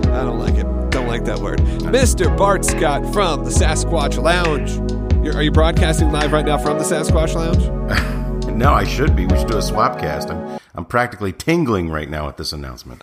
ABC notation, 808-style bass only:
X:1
M:4/4
L:1/16
Q:1/4=68
K:E
V:1 name="808-style bass" clef=bass
E,,,2 B,,,2 E,,,3 E,,,2 E,,, E,,,2 E,,,4 | G,,,6- G,,, G,,,2 G,,,4- G,,, z2 | F,,,2 F,,,2 F,,,3 F,,,2 F,,, F,,,2 z4 |]